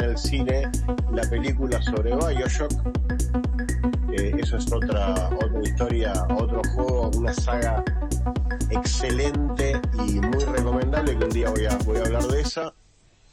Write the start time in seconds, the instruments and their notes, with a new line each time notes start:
0.00 kick, claves
0.15 synth pluck D4
0.24 fm bass B1, open hi-hat
0.39 synth pluck B3
0.49 kick
0.64 synth pluck B3, claves
0.74 fm bass A1, open hi-hat
0.88 synth pluck B3
0.98 kick
1.13 synth pluck F#4
1.23 fm bass B1, open hi-hat, claves
1.38 synth pluck D4
1.48 kick
1.62 synth pluck B3
1.72 fm bass B1, open hi-hat, claves
1.87 synth pluck B3, claves
1.97 kick
2.11 synth pluck B3
2.21 fm bass B1, open hi-hat
2.36 synth pluck F#4
2.46 kick, claves
2.61 synth pluck D4
2.70 fm bass A1, open hi-hat
2.85 synth pluck B3
2.95 kick
3.10 synth pluck B3, kick, claves
3.20 fm bass B1, open hi-hat
3.34 synth pluck B3
3.44 kick
3.59 synth pluck B3, claves
3.69 fm bass B1, open hi-hat, claves
3.84 synth pluck B3
3.93 kick
4.08 synth pluck F#4
4.18 fm bass B1, open hi-hat, claves
4.33 synth pluck D4
4.43 kick
4.57 synth pluck B3
4.67 fm bass A1, open hi-hat
4.82 synth pluck B3, claves
4.92 kick
5.06 synth pluck B3
5.16 fm bass B1, cross-stick, open hi-hat
5.31 synth pluck F#4
5.41 kick, claves
5.56 synth pluck D4
5.65 fm bass B1, open hi-hat, claves
5.80 synth pluck B3
5.90 kick
6.05 synth pluck B3, claves
6.15 fm bass B1, open hi-hat
6.29 synth pluck B3
6.39 kick
6.54 synth pluck F#4
6.64 fm bass A1, open hi-hat, claves
6.79 synth pluck D4
6.88 kick
7.03 synth pluck B3, kick
7.13 fm bass B1, open hi-hat
7.28 synth pluck B3, claves
7.38 kick
7.52 synth pluck B3
7.62 fm bass B1, open hi-hat, claves
7.77 synth pluck F#4
7.87 kick, claves
8.02 synth pluck D4
8.11 fm bass B1, open hi-hat
8.26 synth pluck B3
8.36 kick
8.51 synth pluck B3, claves
8.61 fm bass A1, open hi-hat
8.75 synth pluck B3
8.85 kick
9.00 synth pluck F#4
9.10 fm bass B1, cross-stick, open hi-hat, claves
9.24 synth pluck D4
9.34 kick
9.49 synth pluck B3
9.59 fm bass B1, cross-stick, open hi-hat, claves
9.74 synth pluck B3, claves
9.84 kick
9.98 synth pluck B3
10.08 fm bass B1, open hi-hat
10.23 synth pluck F#4, claves
10.33 kick, claves
10.47 synth pluck D4
10.57 fm bass B1, synth pluck B3, cross-stick, open hi-hat
10.72 synth pluck B3
10.82 kick
10.97 synth pluck D4, kick, claves
11.06 fm bass B1, cross-stick, open hi-hat
11.21 synth pluck B4, cross-stick
11.31 kick, shaker
11.46 synth pluck B3, claves, shaker
11.56 fm bass B1, open hi-hat, claves
11.70 synth pluck B3, shaker
11.80 kick, shaker
11.95 synth pluck F#4, shaker
12.05 fm bass B1, open hi-hat, claves
12.20 synth pluck D4, shaker
12.30 kick, shaker
12.44 synth pluck B3, shaker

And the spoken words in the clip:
el cine la película sobre Bioshock. Eso es otra, otra historia, otro juego, una saga excelente y muy recomendable que un día voy a, voy a hablar de esa.